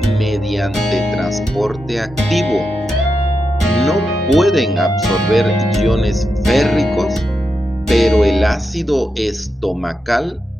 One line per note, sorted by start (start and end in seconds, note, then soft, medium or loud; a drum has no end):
0.00 0.72 G#2 medium
0.00 1.41 G#2 medium
0.00 1.14 C5 medium
0.74 1.44 A#2 loud
0.74 1.43 G#3 medium
0.74 1.44 C4 medium
0.74 1.44 D#4 medium
0.74 1.44 G#4 medium
1.47 2.16 C3 medium
1.47 2.84 D#3 medium
2.17 2.87 G#2 medium
2.17 2.86 G#3 medium
2.17 2.87 C4 loud
2.17 2.87 D#4 medium
2.17 2.87 G#4 loud
2.89 3.58 C#2 medium
2.89 4.26 C#3 loud
2.89 3.62 F5 loud
3.60 4.30 F2 loud
3.60 4.29 F3 medium
3.60 4.29 G#3 medium
3.60 4.30 C#4 medium
3.60 4.30 F4 medium
3.60 4.06 D#5 loud
4.08 4.33 D#5 loud
4.32 5.01 G2 loud
4.32 5.69 G#2 medium
4.32 4.76 D#5 medium
4.76 5.04 F5 loud
5.02 5.73 G#2 medium
5.02 5.71 F3 medium
5.02 5.72 G#3 loud
5.02 5.72 C#4 loud
5.02 5.72 F4 loud
5.02 5.49 D#5 medium
5.49 6.86 C5 medium
5.74 6.43 G#1 medium
5.74 7.11 G#2 loud
6.45 6.86 A#1 loud
6.45 7.14 G#3 medium
6.45 7.14 C4 medium
6.45 7.14 D#4 medium
6.45 7.15 G#4 medium
6.90 muted upright bass stroke soft
7.16 7.86 C2 medium
7.16 8.53 D#3 medium
7.87 8.53 C#2 medium
7.87 8.53 G#3 loud
7.87 8.53 C4 medium
7.87 8.53 D#4 loud
7.87 8.53 G#4 loud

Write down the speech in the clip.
mediante transporte activo. No pueden absorber iones férricos, pero el ácido estomacal